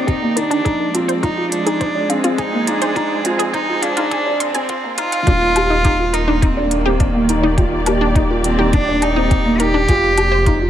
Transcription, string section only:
0.00 0.65 D#3 medium
0.00 2.48 A#3 medium
0.00 0.66 G4 medium
0.00 1.87 D5 medium
0.65 5.27 F3 medium
0.75 5.27 G#3 medium
1.53 6.40 C4 medium
1.66 5.27 G#4 medium
5.27 9.88 D#3 medium
5.40 10.70 A#3 medium
6.26 10.70 G4 medium
6.51 10.70 D5 medium
9.88 10.70 C3 medium
10.07 10.70 G#3 medium
10.19 10.70 F4 medium
10.40 10.70 C5 medium

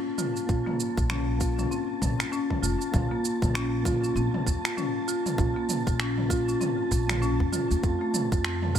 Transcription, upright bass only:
0.49 0.60 A#1 medium
0.98 1.63 A#1 medium
2.02 2.13 A#1 medium
2.63 2.74 F1 medium
2.94 3.05 A#1 medium
3.42 4.08 A#1 medium
4.16 4.27 A#1 medium
4.47 4.58 D#2 medium
5.38 5.49 A#1 loud
5.87 6.53 A#1 medium
6.91 7.42 A#1 medium
7.40 7.57 F2 medium
7.71 7.78 D#2 medium
7.83 7.94 F2 medium
8.32 8.79 F2 medium

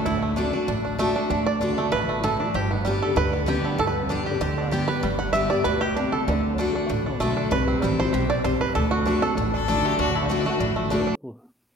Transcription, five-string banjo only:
0.00 0.22 A3 medium
0.06 0.21 E4 medium
0.22 0.65 A3 medium
0.37 0.53 D4 medium
0.54 0.68 D4 medium
0.68 0.85 D4 medium
0.85 1.16 D4 medium
0.99 1.44 A3 medium
1.16 1.30 D4 medium
1.30 1.61 D4 medium
1.46 1.61 D5 loud
1.61 1.92 D4 medium
1.78 2.08 A3 medium
1.92 2.23 B4 loud
2.09 2.52 A3 medium
2.24 2.40 A4 medium
2.40 3.02 D4 medium
2.55 2.70 G4 medium
2.71 3.33 B3 medium
2.85 3.82 G3 medium
3.02 3.17 A4 loud
3.17 3.49 B4 loud
3.33 3.82 B3 medium
3.48 3.80 G4 medium
3.65 4.07 D3 medium
3.79 3.87 A4 medium
3.87 4.02 B4 medium
4.10 4.58 D4 medium
4.26 4.40 G4 medium
4.41 4.71 G4 medium
4.58 5.18 D4 medium
4.72 5.16 G4 medium
4.88 5.17 B4 medium
5.03 5.48 G3 medium
5.19 5.32 F#5 medium
5.33 5.50 E5 medium
5.50 5.65 D5 loud
5.64 5.82 B4 loud
5.81 6.13 G4 loud
5.96 6.28 D4 medium
6.12 6.85 A4 medium
6.28 6.72 D3 medium
6.59 6.74 D4 medium
6.75 6.89 D4 medium
6.90 7.05 D4 medium
7.06 7.36 D4 medium
7.20 7.52 A3 medium
7.37 7.51 D4 medium
7.52 7.96 B4 loud
7.68 8.10 C4 medium
7.82 8.26 G3 medium
8.00 8.29 C5 loud
8.13 8.57 G4 medium
8.30 8.44 D5 loud
8.44 8.60 C5 medium
8.61 8.75 B4 medium
8.75 8.92 A4 medium
8.91 9.22 F#4 loud
9.06 9.36 D4 medium
9.22 9.37 A4 medium
9.37 9.53 D4 medium
9.54 9.67 D4 medium
9.68 9.98 D4 medium
9.85 10.14 A3 medium
9.99 10.29 D4 medium
10.16 10.45 A3 medium
10.30 10.59 D4 medium
10.46 10.75 A3 medium
10.60 10.90 D4 medium
10.76 11.15 A3 medium
10.91 11.06 D4 medium
11.07 11.15 D4 medium

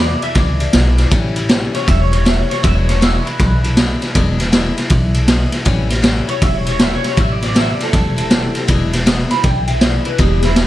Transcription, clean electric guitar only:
0.00 0.22 D5 medium
0.23 0.36 E5 medium
0.36 1.10 D5 medium
1.75 1.87 C#5 loud
1.87 2.00 E5 loud
2.01 2.11 C#5 medium
2.12 2.25 C#5 loud
2.25 2.38 E5 medium
2.38 2.49 C#5 medium
2.50 2.63 C#5 medium
2.63 2.75 E5 medium
2.75 2.88 C#5 loud
2.89 3.02 C#5 medium
3.02 3.14 E5 loud
3.14 3.26 C#5 medium
3.26 4.37 B4 medium
6.30 6.42 C#5 loud
6.42 6.55 E5 loud
6.55 6.67 C#5 loud
6.69 6.80 C#5 loud
6.82 6.93 E5 medium
6.95 7.05 C#5 medium
7.07 7.18 C#5 medium
7.18 7.30 E5 loud
7.32 7.43 D5 medium
7.44 7.56 D5 medium
7.58 7.71 E5 loud
7.71 7.82 D5 medium
7.83 8.67 A4 loud
9.31 9.44 B5 loud
9.45 9.68 G5 medium
9.69 9.82 E5 loud
9.82 10.06 D5 medium
10.06 10.19 B4 medium
10.20 10.44 G4 medium
10.44 10.57 E4 medium

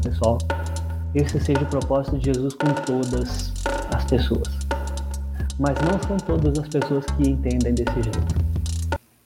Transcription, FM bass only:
0.00 1.76 E2 medium
2.08 2.27 G#1 medium
3.13 3.24 B1 medium
3.29 3.86 F#1 medium
3.92 5.97 C#2 medium
6.29 6.48 C#2 medium
7.08 7.81 C#2 loud
7.87 8.06 G#1 medium
8.13 8.96 E2 loud

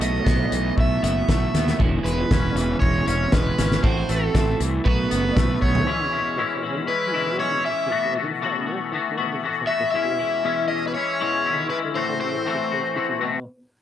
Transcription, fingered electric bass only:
0.00 0.19 B1 medium
0.27 0.45 B1 medium
0.52 0.70 B1 medium
0.78 0.96 B1 loud
1.03 1.21 F#1 medium
1.29 1.47 B1 medium
1.54 1.72 D#2 medium
1.80 1.98 E1 medium
2.05 2.23 E1 medium
2.31 2.49 E1 medium
2.55 2.74 E1 medium
2.82 3.00 E1 medium
3.07 3.25 E1 loud
3.33 3.51 E1 medium
3.59 3.77 G#1 medium
3.84 4.02 A1 medium
4.09 4.27 A1 medium
4.35 4.53 A1 medium
4.61 4.79 C2 medium
4.86 5.04 B1 loud
5.12 5.30 F#1 medium
5.37 5.55 B1 medium
5.62 5.80 B1 medium

